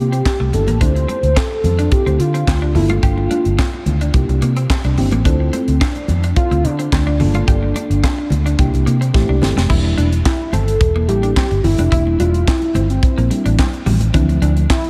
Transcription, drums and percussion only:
0.13 closed hi-hat
0.25 kick, snare, clap, muted conga
0.53 closed hi-hat, low conga
0.67 closed hi-hat, high conga
0.81 kick, closed hi-hat
0.96 closed hi-hat
1.09 closed hi-hat, high conga
1.23 closed hi-hat
1.37 kick, snare, clap, muted conga
1.64 closed hi-hat, high conga, low conga
1.79 closed hi-hat
1.92 kick, closed hi-hat, muted conga
2.07 closed hi-hat, muted conga
2.20 closed hi-hat
2.35 closed hi-hat
2.47 kick, snare, clap
2.75 open hi-hat, low conga
2.89 closed hi-hat, high conga
3.03 kick, closed hi-hat, muted conga
3.18 muted conga
3.31 closed hi-hat, high conga
3.45 closed hi-hat
3.59 kick, snare, clap, muted conga
3.74 muted conga
3.86 closed hi-hat, high conga, low conga
4.01 closed hi-hat
4.14 kick, closed hi-hat, muted conga
4.29 closed hi-hat, muted conga
4.42 closed hi-hat
4.56 closed hi-hat
4.70 kick, snare, clap, muted conga
4.84 closed hi-hat, muted conga
4.97 open hi-hat, low conga
5.11 closed hi-hat, high conga
5.25 kick, closed hi-hat
5.53 closed hi-hat, high conga
5.68 closed hi-hat
5.81 kick, snare, clap, muted conga
5.95 closed hi-hat, muted conga
6.08 closed hi-hat, high conga, low conga
6.24 closed hi-hat
6.36 kick, closed hi-hat, muted conga
6.51 closed hi-hat, muted conga
6.65 closed hi-hat
6.79 closed hi-hat
6.92 kick, snare, clap, muted conga
7.07 muted conga
7.20 open hi-hat, low conga
7.34 closed hi-hat, high conga
7.47 kick, closed hi-hat, muted conga
7.75 closed hi-hat, high conga
7.91 closed hi-hat
8.04 kick, snare, clap, muted conga
8.30 closed hi-hat, high conga, low conga
8.46 closed hi-hat
8.59 kick, closed hi-hat
8.74 closed hi-hat, muted conga
8.87 closed hi-hat
9.02 closed hi-hat
9.14 kick, snare, muted conga
9.29 muted conga
9.42 snare, low conga
9.56 snare, high conga
9.69 kick, crash, low conga
9.98 closed hi-hat, high conga
10.12 closed hi-hat
10.25 kick, snare, clap, muted conga
10.53 closed hi-hat, high conga, low conga
10.68 closed hi-hat
10.81 kick, closed hi-hat
10.96 muted conga
11.09 closed hi-hat
11.23 closed hi-hat
11.36 kick, snare, clap
11.51 closed hi-hat
11.64 open hi-hat, low conga
11.78 closed hi-hat, high conga
11.92 kick, closed hi-hat, muted conga, low conga
12.07 muted conga
12.20 closed hi-hat, high conga
12.34 closed hi-hat
12.48 kick, snare, clap, muted conga
12.62 closed hi-hat, muted conga
12.75 closed hi-hat, high conga, low conga
12.90 closed hi-hat
13.03 kick, closed hi-hat, muted conga
13.18 closed hi-hat, muted conga
13.31 closed hi-hat
13.46 closed hi-hat
13.59 kick, snare, clap
13.73 closed hi-hat
13.86 open hi-hat, low conga
14.00 closed hi-hat, high conga
14.14 kick, closed hi-hat, muted conga, low conga
14.29 closed hi-hat, muted conga
14.42 closed hi-hat, high conga
14.57 closed hi-hat
14.70 kick, snare, clap, muted conga
14.84 closed hi-hat

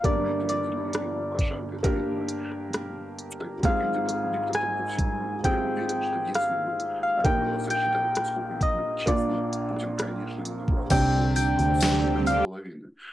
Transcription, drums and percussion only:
0.04 kick, closed hi-hat
0.49 closed hi-hat
0.93 cross-stick, closed hi-hat
1.39 kick, closed hi-hat
1.84 kick, closed hi-hat
2.28 closed hi-hat
2.52 cross-stick
2.73 cross-stick, closed hi-hat
3.19 closed hi-hat
3.63 kick, closed hi-hat
4.09 closed hi-hat
4.53 cross-stick, closed hi-hat
4.99 kick, closed hi-hat
5.44 kick, closed hi-hat
5.89 closed hi-hat
6.13 cross-stick
6.34 cross-stick, closed hi-hat
6.80 closed hi-hat
7.25 kick, closed hi-hat
7.70 closed hi-hat
8.15 cross-stick, closed hi-hat
8.61 kick, closed hi-hat
9.07 kick, closed hi-hat
9.53 closed hi-hat
9.76 cross-stick
9.99 cross-stick, closed hi-hat
10.45 closed hi-hat
10.68 kick
10.90 kick, open hi-hat, crash, tambourine
11.36 open hi-hat, tambourine
11.59 open hi-hat
11.81 snare, open hi-hat, tambourine
12.26 open hi-hat, tambourine

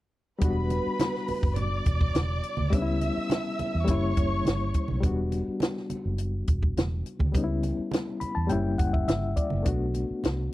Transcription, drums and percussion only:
0.41 kick, closed hi-hat, muted conga
0.70 closed hi-hat, muted conga
1.00 snare, closed hi-hat, high conga
1.15 snare
1.28 open hi-hat, muted conga
1.43 kick
1.56 closed hi-hat, low conga
1.85 kick, closed hi-hat, muted conga
2.01 kick
2.15 snare, closed hi-hat, high conga
2.43 closed hi-hat
2.57 high conga
2.73 kick, closed hi-hat, muted conga
3.01 closed hi-hat, muted conga
3.30 snare, closed hi-hat, high conga
3.59 closed hi-hat, muted conga
3.87 kick, closed hi-hat
4.16 kick, closed hi-hat, muted conga
4.45 snare, closed hi-hat, high conga
4.74 kick, closed hi-hat
4.88 high conga
5.03 kick, closed hi-hat, muted conga
5.32 closed hi-hat, muted conga
5.60 snare, closed hi-hat, high conga
5.77 snare
5.90 closed hi-hat, muted conga
6.18 closed hi-hat
6.47 kick, closed hi-hat
6.63 kick
6.77 snare, closed hi-hat, high conga
7.06 closed hi-hat
7.19 kick, high conga
7.34 kick, closed hi-hat, muted conga
7.63 closed hi-hat, muted conga
7.91 snare, closed hi-hat, high conga
8.21 closed hi-hat, muted conga
8.49 closed hi-hat, low conga
8.78 kick, closed hi-hat, muted conga
8.94 kick
9.08 snare, closed hi-hat, high conga
9.36 kick, closed hi-hat
9.50 high conga
9.65 kick, closed hi-hat, muted conga
9.94 closed hi-hat, muted conga
10.24 snare, closed hi-hat, high conga

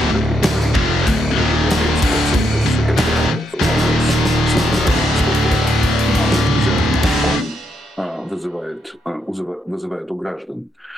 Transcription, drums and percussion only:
0.43 snare, crash
0.60 snare
0.75 kick
1.07 kick, crash
1.70 snare, crash
2.02 kick, crash
2.34 kick, crash
2.98 snare, crash
3.15 snare
3.62 snare
3.77 snare
4.09 snare
4.25 snare
4.57 snare
4.73 snare
4.87 kick, crash
5.19 kick, crash
5.35 crash
5.51 kick, crash
5.67 crash
5.83 kick, crash
5.99 crash
6.15 kick, crash
6.32 snare
6.47 high tom
6.62 mid tom
6.78 mid tom
6.94 floor tom
7.03 kick, snare, crash

